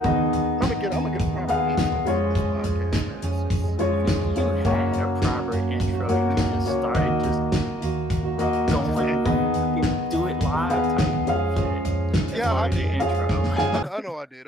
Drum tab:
HH |x-x-x-x-x-x-x-x-|x-x-x-x-x-x-x-x-|x-x-x-x-x-x-x-x-|x-x-x-x-x-xxx-x-|
SD |----o-------o---|----o-------o---|----o-------o---|----o-------o---|
FT |--o----------o--|--o----------o--|-------------o--|--o----------o--|
BD |o---o---o---o---|o---o---o---o---|o---o---o---o---|o---o---o---o---|

HH |x-x-x-x-x-xxx-x-|x-x-xxx-x-xx----|
SD |----o-------o---|----o-------oooo|
FT |-------------o--|--o-------------|
BD |o---o---o---o---|o---o---o---o---|